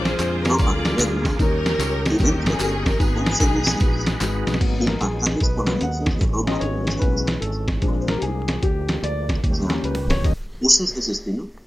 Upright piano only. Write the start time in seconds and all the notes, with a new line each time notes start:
Already playing: A#2 G#3 D4 F4 A#4
0.19 G#3 D4 F4 G#4
0.58 G#3 D4 F4 A#4
0.98 G#3 D4 F4 G#4
1.39 D#3 E3 C#4 D#4 A#4
1.44 G3
1.78 G3 C#4 D#4 C#5
2.18 G3 C#4 D#4 A#4
2.58 G3 C#4 D#4 F#4
2.64 G4
2.99 G#2 G#3 D#4 F#4 B4
3.38 G#3 D#4 F#4 G#4
3.79 G#3 D#4 F#4 B4
4.20 G#3 D#4 F#4 B4
4.60 F#3 A#3 B3
4.87 A#4
5.02 G#4
5.43 B4
5.67 F#3 A#3 B3
5.82 F#5
6.47 G#3 B3 C#4 D#5
6.60 C#5
6.99 G#3 B3 C#4 B4
7.40 A4
7.81 G#3 C4 D4
8.01 C5
8.09 A#4
8.18 G4
8.22 G#4
8.63 G4
9.04 D5
9.69 G3 A#3 C#4
9.85 B4
10.10 C#5
10.24 G3 A#3 C#4 D#5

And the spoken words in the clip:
ropa de bebé de un año y dentro de 11 meses impactarles con anuncios de ropa de bebés de dos años, por ejemplo. O sea, usos de ese estilo